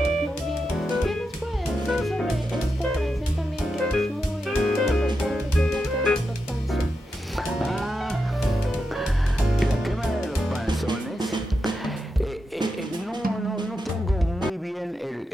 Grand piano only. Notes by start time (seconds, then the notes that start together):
0.70 G#3 B3 D4 E4 F#4
1.67 G#3 A#3 C4 C#4 F4
2.19 F#3 A#3 C4 D#4 F4
2.51 F#3 A#3 C4 D#4 F4
3.60 G#3 C4 C#4 D#4 F4
4.56 G#3 A#3 C4 D#4 F#4
4.87 G#3 C4 C#4 D#4 F4
5.19 G#3 C4 C#4 D#4 G#4
6.69 F#3 A#3 C#4 D#4 F4
7.35 A5
7.46 F#3 A#3 C#4 F4 A#5
7.69 F#5
7.82 G#5
8.01 F#5
8.14 F5
8.32 D5
8.42 G#3 B3 D4 F4
8.46 C#5
8.65 B4
8.78 A#4
8.95 C#5
9.39 G#3 A#3 C#4 F4
9.71 G#3 B3 D4 F4
10.03 G#3 B3 D4 F4
10.35 G#3 B3 D4 G#4
14.41 C#2 F3 G#3 C4 D#4